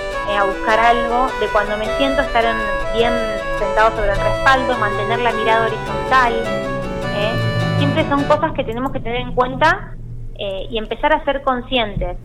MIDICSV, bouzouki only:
0, 0, Header, 1, 2, 480
1, 0, Start_track
1, 0, Key_signature, 2, "major"
1, 0, Tempo, 383142
1, 160, Time_signature, 6, 3, 24, 8
1, 12894, End_track
2, 0, Start_track
2, 0, Title_t, "Bouzouki"
2, 0, Program_c, 0, 25
2, 0, Note_on_c, 0, 43, 60
2, 0, Note_on_c, 0, 50, 59
2, 0, Note_on_c, 0, 59, 63
2, 0, Note_on_c, 0, 67, 65
2, 133, Note_off_c, 0, 43, 0
2, 138, Note_on_c, 0, 45, 72
2, 146, Note_off_c, 0, 50, 0
2, 151, Note_on_c, 0, 52, 74
2, 152, Note_off_c, 0, 67, 0
2, 157, Note_off_c, 0, 59, 0
2, 157, Note_on_c, 0, 64, 84
2, 162, Note_on_c, 0, 61, 80
2, 372, Note_off_c, 0, 45, 0
2, 383, Note_off_c, 0, 52, 0
2, 387, Note_on_c, 0, 45, 57
2, 395, Note_off_c, 0, 61, 0
2, 398, Note_on_c, 0, 52, 63
2, 399, Note_off_c, 0, 64, 0
2, 410, Note_on_c, 0, 61, 69
2, 421, Note_on_c, 0, 64, 69
2, 618, Note_off_c, 0, 45, 0
2, 630, Note_off_c, 0, 52, 0
2, 633, Note_on_c, 0, 45, 60
2, 645, Note_off_c, 0, 61, 0
2, 645, Note_on_c, 0, 52, 62
2, 650, Note_off_c, 0, 64, 0
2, 660, Note_on_c, 0, 61, 63
2, 664, Note_on_c, 0, 64, 66
2, 844, Note_off_c, 0, 45, 0
2, 856, Note_off_c, 0, 52, 0
2, 859, Note_on_c, 0, 45, 81
2, 866, Note_off_c, 0, 61, 0
2, 867, Note_off_c, 0, 64, 0
2, 871, Note_on_c, 0, 52, 88
2, 881, Note_on_c, 0, 61, 83
2, 882, Note_on_c, 0, 64, 84
2, 1096, Note_off_c, 0, 45, 0
2, 1107, Note_off_c, 0, 52, 0
2, 1109, Note_off_c, 0, 61, 0
2, 1111, Note_on_c, 0, 45, 59
2, 1116, Note_off_c, 0, 64, 0
2, 1122, Note_on_c, 0, 52, 58
2, 1125, Note_on_c, 0, 61, 70
2, 1131, Note_on_c, 0, 64, 72
2, 1333, Note_off_c, 0, 45, 0
2, 1348, Note_off_c, 0, 52, 0
2, 1348, Note_on_c, 0, 45, 61
2, 1353, Note_off_c, 0, 61, 0
2, 1363, Note_on_c, 0, 52, 64
2, 1365, Note_off_c, 0, 64, 0
2, 1368, Note_on_c, 0, 61, 69
2, 1379, Note_on_c, 0, 64, 71
2, 1590, Note_off_c, 0, 45, 0
2, 1595, Note_on_c, 0, 43, 78
2, 1598, Note_off_c, 0, 61, 0
2, 1600, Note_off_c, 0, 52, 0
2, 1603, Note_on_c, 0, 59, 85
2, 1605, Note_on_c, 0, 50, 87
2, 1609, Note_off_c, 0, 64, 0
2, 1616, Note_on_c, 0, 62, 84
2, 1813, Note_off_c, 0, 43, 0
2, 1821, Note_off_c, 0, 50, 0
2, 1828, Note_on_c, 0, 43, 64
2, 1834, Note_off_c, 0, 59, 0
2, 1836, Note_on_c, 0, 50, 63
2, 1844, Note_off_c, 0, 62, 0
2, 1849, Note_on_c, 0, 59, 62
2, 1859, Note_on_c, 0, 62, 71
2, 2051, Note_off_c, 0, 43, 0
2, 2060, Note_off_c, 0, 50, 0
2, 2066, Note_on_c, 0, 43, 61
2, 2070, Note_off_c, 0, 59, 0
2, 2075, Note_on_c, 0, 50, 65
2, 2078, Note_off_c, 0, 62, 0
2, 2085, Note_on_c, 0, 59, 66
2, 2093, Note_on_c, 0, 62, 68
2, 2286, Note_off_c, 0, 43, 0
2, 2299, Note_off_c, 0, 50, 0
2, 2302, Note_on_c, 0, 43, 81
2, 2305, Note_off_c, 0, 59, 0
2, 2310, Note_off_c, 0, 62, 0
2, 2314, Note_on_c, 0, 50, 85
2, 2320, Note_on_c, 0, 59, 84
2, 2325, Note_on_c, 0, 62, 89
2, 2509, Note_off_c, 0, 43, 0
2, 2524, Note_on_c, 0, 43, 63
2, 2527, Note_off_c, 0, 50, 0
2, 2537, Note_off_c, 0, 59, 0
2, 2542, Note_on_c, 0, 50, 63
2, 2543, Note_off_c, 0, 62, 0
2, 2552, Note_on_c, 0, 59, 61
2, 2558, Note_on_c, 0, 62, 74
2, 2763, Note_off_c, 0, 43, 0
2, 2774, Note_off_c, 0, 50, 0
2, 2776, Note_off_c, 0, 59, 0
2, 2778, Note_on_c, 0, 43, 61
2, 2789, Note_on_c, 0, 50, 63
2, 2791, Note_on_c, 0, 59, 67
2, 2793, Note_off_c, 0, 62, 0
2, 2808, Note_on_c, 0, 62, 72
2, 3005, Note_off_c, 0, 43, 0
2, 3010, Note_on_c, 0, 45, 68
2, 3017, Note_off_c, 0, 50, 0
2, 3020, Note_off_c, 0, 59, 0
2, 3023, Note_on_c, 0, 52, 78
2, 3025, Note_on_c, 0, 61, 82
2, 3027, Note_off_c, 0, 62, 0
2, 3032, Note_on_c, 0, 64, 77
2, 3236, Note_off_c, 0, 45, 0
2, 3248, Note_off_c, 0, 52, 0
2, 3251, Note_on_c, 0, 45, 65
2, 3263, Note_on_c, 0, 52, 60
2, 3264, Note_off_c, 0, 61, 0
2, 3269, Note_off_c, 0, 64, 0
2, 3279, Note_on_c, 0, 61, 64
2, 3284, Note_on_c, 0, 64, 64
2, 3487, Note_off_c, 0, 45, 0
2, 3497, Note_off_c, 0, 52, 0
2, 3502, Note_on_c, 0, 45, 59
2, 3507, Note_off_c, 0, 61, 0
2, 3512, Note_on_c, 0, 52, 63
2, 3515, Note_off_c, 0, 64, 0
2, 3522, Note_on_c, 0, 61, 64
2, 3530, Note_on_c, 0, 64, 63
2, 3718, Note_off_c, 0, 45, 0
2, 3729, Note_off_c, 0, 52, 0
2, 3733, Note_on_c, 0, 45, 75
2, 3737, Note_off_c, 0, 61, 0
2, 3744, Note_on_c, 0, 52, 77
2, 3745, Note_off_c, 0, 64, 0
2, 3752, Note_on_c, 0, 61, 88
2, 3760, Note_on_c, 0, 64, 81
2, 3960, Note_off_c, 0, 45, 0
2, 3971, Note_off_c, 0, 52, 0
2, 3975, Note_on_c, 0, 45, 67
2, 3981, Note_off_c, 0, 61, 0
2, 3987, Note_on_c, 0, 52, 61
2, 3989, Note_off_c, 0, 64, 0
2, 3996, Note_on_c, 0, 61, 62
2, 4004, Note_on_c, 0, 64, 66
2, 4203, Note_off_c, 0, 45, 0
2, 4216, Note_off_c, 0, 52, 0
2, 4218, Note_on_c, 0, 45, 60
2, 4224, Note_off_c, 0, 61, 0
2, 4231, Note_on_c, 0, 52, 63
2, 4236, Note_off_c, 0, 64, 0
2, 4239, Note_on_c, 0, 61, 67
2, 4251, Note_on_c, 0, 64, 69
2, 4457, Note_off_c, 0, 45, 0
2, 4467, Note_off_c, 0, 52, 0
2, 4467, Note_off_c, 0, 61, 0
2, 4472, Note_on_c, 0, 45, 75
2, 4473, Note_off_c, 0, 64, 0
2, 4482, Note_on_c, 0, 52, 70
2, 4482, Note_on_c, 0, 61, 80
2, 4488, Note_on_c, 0, 64, 75
2, 4700, Note_off_c, 0, 45, 0
2, 4712, Note_off_c, 0, 52, 0
2, 4715, Note_on_c, 0, 45, 59
2, 4720, Note_off_c, 0, 61, 0
2, 4723, Note_off_c, 0, 64, 0
2, 4727, Note_on_c, 0, 52, 63
2, 4736, Note_on_c, 0, 61, 64
2, 4745, Note_on_c, 0, 64, 69
2, 4939, Note_off_c, 0, 45, 0
2, 4946, Note_off_c, 0, 52, 0
2, 4954, Note_on_c, 0, 45, 60
2, 4956, Note_off_c, 0, 61, 0
2, 4961, Note_on_c, 0, 52, 66
2, 4962, Note_off_c, 0, 64, 0
2, 4971, Note_on_c, 0, 61, 63
2, 4977, Note_on_c, 0, 64, 64
2, 5175, Note_off_c, 0, 45, 0
2, 5180, Note_off_c, 0, 52, 0
2, 5190, Note_off_c, 0, 61, 0
2, 5190, Note_on_c, 0, 45, 80
2, 5194, Note_off_c, 0, 64, 0
2, 5195, Note_on_c, 0, 52, 87
2, 5205, Note_on_c, 0, 61, 86
2, 5209, Note_on_c, 0, 64, 85
2, 5420, Note_off_c, 0, 45, 0
2, 5432, Note_off_c, 0, 52, 0
2, 5435, Note_on_c, 0, 45, 60
2, 5442, Note_off_c, 0, 61, 0
2, 5444, Note_off_c, 0, 64, 0
2, 5447, Note_on_c, 0, 52, 61
2, 5458, Note_on_c, 0, 61, 63
2, 5464, Note_on_c, 0, 64, 69
2, 5662, Note_off_c, 0, 45, 0
2, 5672, Note_off_c, 0, 52, 0
2, 5677, Note_on_c, 0, 45, 69
2, 5683, Note_off_c, 0, 61, 0
2, 5687, Note_on_c, 0, 52, 61
2, 5691, Note_off_c, 0, 64, 0
2, 5698, Note_on_c, 0, 61, 66
2, 5707, Note_on_c, 0, 64, 74
2, 5907, Note_off_c, 0, 52, 0
2, 5908, Note_off_c, 0, 45, 0
2, 5913, Note_on_c, 0, 43, 72
2, 5922, Note_on_c, 0, 52, 74
2, 5924, Note_off_c, 0, 61, 0
2, 5928, Note_off_c, 0, 64, 0
2, 5929, Note_on_c, 0, 59, 80
2, 5933, Note_on_c, 0, 67, 81
2, 6149, Note_off_c, 0, 43, 0
2, 6156, Note_off_c, 0, 52, 0
2, 6164, Note_off_c, 0, 59, 0
2, 6164, Note_on_c, 0, 43, 62
2, 6166, Note_off_c, 0, 67, 0
2, 6171, Note_on_c, 0, 52, 60
2, 6180, Note_on_c, 0, 59, 67
2, 6191, Note_on_c, 0, 67, 70
2, 6390, Note_off_c, 0, 43, 0
2, 6400, Note_off_c, 0, 52, 0
2, 6405, Note_on_c, 0, 43, 62
2, 6409, Note_off_c, 0, 59, 0
2, 6415, Note_off_c, 0, 67, 0
2, 6415, Note_on_c, 0, 52, 60
2, 6426, Note_on_c, 0, 59, 69
2, 6440, Note_on_c, 0, 67, 74
2, 6615, Note_off_c, 0, 43, 0
2, 6622, Note_off_c, 0, 52, 0
2, 6630, Note_off_c, 0, 59, 0
2, 6630, Note_on_c, 0, 43, 82
2, 6637, Note_on_c, 0, 52, 84
2, 6644, Note_off_c, 0, 67, 0
2, 6645, Note_on_c, 0, 59, 88
2, 6659, Note_on_c, 0, 67, 90
2, 6858, Note_off_c, 0, 43, 0
2, 6862, Note_off_c, 0, 52, 0
2, 6873, Note_on_c, 0, 43, 58
2, 6874, Note_off_c, 0, 59, 0
2, 6877, Note_on_c, 0, 52, 68
2, 6884, Note_off_c, 0, 67, 0
2, 6889, Note_on_c, 0, 59, 66
2, 6899, Note_on_c, 0, 67, 72
2, 7089, Note_off_c, 0, 43, 0
2, 7100, Note_off_c, 0, 52, 0
2, 7104, Note_on_c, 0, 43, 62
2, 7113, Note_off_c, 0, 59, 0
2, 7115, Note_on_c, 0, 52, 62
2, 7119, Note_off_c, 0, 67, 0
2, 7128, Note_on_c, 0, 59, 69
2, 7134, Note_on_c, 0, 67, 62
2, 7332, Note_off_c, 0, 52, 0
2, 7334, Note_off_c, 0, 43, 0
2, 7339, Note_on_c, 0, 45, 76
2, 7343, Note_off_c, 0, 59, 0
2, 7346, Note_off_c, 0, 67, 0
2, 7347, Note_on_c, 0, 52, 83
2, 7348, Note_on_c, 0, 61, 78
2, 7361, Note_on_c, 0, 67, 82
2, 7577, Note_off_c, 0, 45, 0
2, 7592, Note_on_c, 0, 45, 62
2, 7593, Note_off_c, 0, 52, 0
2, 7593, Note_off_c, 0, 61, 0
2, 7600, Note_off_c, 0, 67, 0
2, 7608, Note_on_c, 0, 52, 63
2, 7617, Note_on_c, 0, 61, 66
2, 7625, Note_on_c, 0, 67, 73
2, 7815, Note_off_c, 0, 45, 0
2, 7828, Note_off_c, 0, 52, 0
2, 7830, Note_on_c, 0, 45, 65
2, 7836, Note_off_c, 0, 61, 0
2, 7843, Note_on_c, 0, 52, 64
2, 7851, Note_on_c, 0, 61, 65
2, 7852, Note_off_c, 0, 67, 0
2, 7866, Note_on_c, 0, 67, 66
2, 8055, Note_off_c, 0, 45, 0
2, 8066, Note_off_c, 0, 52, 0
2, 8069, Note_off_c, 0, 61, 0
2, 8070, Note_on_c, 0, 45, 80
2, 8077, Note_off_c, 0, 67, 0
2, 8081, Note_on_c, 0, 52, 92
2, 8084, Note_on_c, 0, 61, 80
2, 8092, Note_on_c, 0, 67, 92
2, 8291, Note_off_c, 0, 45, 0
2, 8301, Note_off_c, 0, 52, 0
2, 8305, Note_off_c, 0, 61, 0
2, 8306, Note_on_c, 0, 45, 59
2, 8316, Note_on_c, 0, 52, 60
2, 8320, Note_on_c, 0, 61, 69
2, 8321, Note_off_c, 0, 67, 0
2, 8337, Note_on_c, 0, 67, 65
2, 8530, Note_off_c, 0, 45, 0
2, 8545, Note_on_c, 0, 45, 62
2, 8546, Note_off_c, 0, 52, 0
2, 8552, Note_off_c, 0, 61, 0
2, 8558, Note_off_c, 0, 67, 0
2, 8561, Note_on_c, 0, 52, 67
2, 8567, Note_on_c, 0, 61, 64
2, 8573, Note_on_c, 0, 67, 73
2, 8773, Note_off_c, 0, 45, 0
2, 8788, Note_on_c, 0, 45, 72
2, 8790, Note_off_c, 0, 52, 0
2, 8795, Note_on_c, 0, 50, 82
2, 8797, Note_off_c, 0, 61, 0
2, 8802, Note_off_c, 0, 67, 0
2, 8802, Note_on_c, 0, 57, 80
2, 8807, Note_on_c, 0, 66, 85
2, 9022, Note_off_c, 0, 45, 0
2, 9030, Note_off_c, 0, 50, 0
2, 9037, Note_on_c, 0, 45, 67
2, 9041, Note_off_c, 0, 57, 0
2, 9043, Note_off_c, 0, 66, 0
2, 9045, Note_on_c, 0, 50, 63
2, 9054, Note_on_c, 0, 57, 69
2, 9067, Note_on_c, 0, 66, 66
2, 9256, Note_off_c, 0, 45, 0
2, 9271, Note_on_c, 0, 45, 55
2, 9273, Note_off_c, 0, 50, 0
2, 9276, Note_off_c, 0, 57, 0
2, 9288, Note_on_c, 0, 50, 64
2, 9290, Note_off_c, 0, 66, 0
2, 9291, Note_on_c, 0, 57, 65
2, 9305, Note_on_c, 0, 66, 66
2, 9501, Note_off_c, 0, 45, 0
2, 9507, Note_off_c, 0, 50, 0
2, 9514, Note_off_c, 0, 57, 0
2, 9516, Note_on_c, 0, 45, 81
2, 9522, Note_on_c, 0, 50, 83
2, 9524, Note_off_c, 0, 66, 0
2, 9529, Note_on_c, 0, 57, 97
2, 9539, Note_on_c, 0, 66, 89
2, 9733, Note_off_c, 0, 45, 0
2, 9745, Note_off_c, 0, 50, 0
2, 9748, Note_on_c, 0, 45, 68
2, 9760, Note_off_c, 0, 57, 0
2, 9760, Note_on_c, 0, 50, 76
2, 9769, Note_off_c, 0, 66, 0
2, 9775, Note_on_c, 0, 57, 72
2, 9783, Note_on_c, 0, 66, 74
2, 9978, Note_off_c, 0, 45, 0
2, 9992, Note_off_c, 0, 50, 0
2, 9993, Note_on_c, 0, 45, 68
2, 10007, Note_off_c, 0, 57, 0
2, 10007, Note_on_c, 0, 50, 71
2, 10011, Note_off_c, 0, 66, 0
2, 10023, Note_on_c, 0, 57, 74
2, 10027, Note_on_c, 0, 66, 73
2, 10227, Note_off_c, 0, 45, 0
2, 10238, Note_off_c, 0, 50, 0
2, 10242, Note_on_c, 0, 45, 71
2, 10251, Note_off_c, 0, 57, 0
2, 10253, Note_off_c, 0, 66, 0
2, 10253, Note_on_c, 0, 50, 82
2, 10264, Note_on_c, 0, 57, 88
2, 10272, Note_on_c, 0, 66, 81
2, 10433, Note_off_c, 0, 45, 0
2, 10438, Note_off_c, 0, 50, 0
2, 10444, Note_off_c, 0, 57, 0
2, 10448, Note_off_c, 0, 66, 0
2, 12894, End_track
0, 0, End_of_file